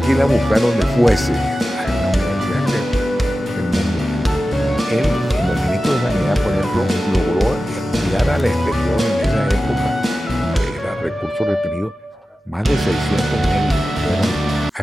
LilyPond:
<<
  \new Staff \with { instrumentName = "Analog synth lead" } { \time 4/4 \key d \major \tempo 4 = 114 b'8 d''8 cis''8 e''8 fis''4. e''8 | d''8 d''8 b'2 r4 | a'8 cis''8 d''8 d''8 fis''8. e''8. d''8 | d''8 b'8 a'2 r4 |
b'8 d''8 cis''8 e''8 fis''4. e''8 | b'8 cis''8 d''2 r4 | r4 fis''4 e''4 d''4 | }
  \new Staff \with { instrumentName = "Clean electric guitar" } { \time 4/4 \key d \major <e b cis' gis'>8 <e b cis' gis'>8 <e b cis' gis'>8 <e b cis' gis'>8 <e b cis' gis'>8 <e b cis' gis'>8 <e b cis' gis'>8 <e b cis' gis'>8 | <g b d' g'>8 <g b d' g'>8 <g b d' g'>8 <g b d' g'>8 <g b d' g'>8 <g b d' g'>8 <g b d' g'>8 <g b d' g'>8 | <d fis a d' fis'>8 <d fis a d' fis'>8 <d fis a d' fis'>8 <d fis a d' fis'>8 <d fis a d' fis'>8 <d fis a d' fis'>8 <d fis a d' fis'>8 <d fis a d' fis'>8 | <d fis a d' fis'>8 <d fis a d' fis'>8 <d fis a d' fis'>8 <d fis a d' fis'>8 <d fis a d' fis'>8 <d fis a d' fis'>8 <d fis a d' fis'>8 <e b cis' gis'>8 |
<e b cis' gis'>8 <e b cis' gis'>8 <e b cis' gis'>8 <e b cis' gis'>8 <e b cis' gis'>8 <e b cis' gis'>8 <e b cis' gis'>8 <e b cis' gis'>8 | r1 | <d fis a d' fis'>8 <d fis a d' fis'>8 <d fis a d' fis'>8 <d fis a d' fis'>8 <d fis a d' fis'>8 <d fis a d' fis'>8 <d fis a d' fis'>8 <d fis a d' fis'>8 | }
  \new Staff \with { instrumentName = "Overdriven electric guitar" } { \time 4/4 \key d \major r1 | r1 | r1 | r1 |
r1 | r1 | <d fis a d' fis'>8 <d fis a d' fis'>8 <d fis a d' fis'>8 <d fis a d' fis'>8 <d fis a d' fis'>8 <d fis a d' fis'>8 <d fis a d' fis'>8 <d fis a d' fis'>8 | }
  \new Staff \with { instrumentName = "Fingered electric bass" } { \clef bass \time 4/4 \key d \major e,8 cis,8 r8 cis8 r16 cis,8 r8. b,,16 fis,16 | g,16 g,16 r16 cis8 r4. r16 e,8 d,8 | d,16 r16 cis,8 r8 b,8 r16 cis,8 r8. a,,16 d16 | r16 d,16 r16 fis,8 r4. r16 a,,8 e,8~ |
e,8 cis,8 r8 cis8 r16 cis,8 r8. b,,16 e,16 | r1 | d,16 d,2 r16 d,16 fis,8 d,8. | }
  \new DrumStaff \with { instrumentName = "Drums" } \drummode { \time 4/4 hho8 hho8 <hho sn>8 <hho bd>8 <hho bd>8 hho8 <hho sn>8 hho8 | <hho bd>8 hho8 <hho sn>8 <hho bd>8 <hho bd>8 hho8 <hho sn>8 hho8 | <hho bd>8 hho8 <hho sn>8 <hho bd>8 <hho bd>8 hho8 <hho sn>8 hho8 | <hho bd>8 hho8 <hho sn>8 <hho bd>8 <hho bd>8 hho8 <hho sn>8 <hho bd>8 |
hho8 hho8 <hho sn>8 <hho bd>8 <hho bd>8 hho8 <hho sn>8 hho8 | <cymc bd>4 r4 r4 r4 | <cymc bd>8 hho8 <hho sn>8 <hho bd>8 <hho bd>8 hho8 <hho sn>8 hho8 | }
>>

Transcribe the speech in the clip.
que ir a buscar donde fuese, a la universidad que, del mundo, él, como ministro de Sanidad, por ejemplo, logró enviar al exterior en esa época, que era recursos retenidos, más de 600 médicos fueron a